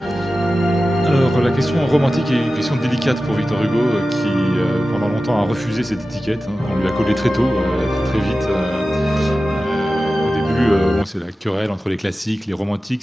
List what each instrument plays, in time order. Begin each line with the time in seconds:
Already playing: oboe A#4, violin section A#4
0.04 double bass section G1, cello section F3, viola section A#3 D4, french horn section F4, clarinet G4, violin section G4 F6, flute F5
1.58 french horn section D#3, cello section D#3, flute D#5, violin section D#6
3.20 double bass section A#1, cello section D3, french horn section D4, clarinet F4, violin section F4 A#4 D6, oboe A#4, flute D5
4.08 violin section A#4
5.35 violin section C5
5.76 violin section D5
6.58 double bass section C2, cello section C2, timpani C3, viola section G3 C4, violin section D#4 D#5 C6, clarinet G4, french horn section G4 C5, oboe C5, flute C5
6.99 viola section F3
7.38 viola section D#3 D#4, violin section C5
7.75 viola section F4, flute D5, violin section D6
8.14 violin section C4 C5 D#6, viola section D#4, flute D#5
8.53 violin section C4
8.90 cello section D2, double bass section D2, viola section D3 G3, violin section F4 A#4
9.28 viola section C4
9.67 cello section D#2, double bass section D#2, viola section G3 A#3, violin section D#4 A#4 G6, flute G5
10.06 viola section G#3
10.45 viola section A#3, violin section D4 G4 F6, flute F5
10.84 violin section C4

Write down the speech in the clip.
Alors, la question romantique est une question délicate pour Victor Hugo, euh, qui, euh, pendant longtemps, a refusé cette étiquette, hein, qu'on lui a collée très tôt, très très vite. Au début, bon, c'est la querelle entre les classiques, les romantiques.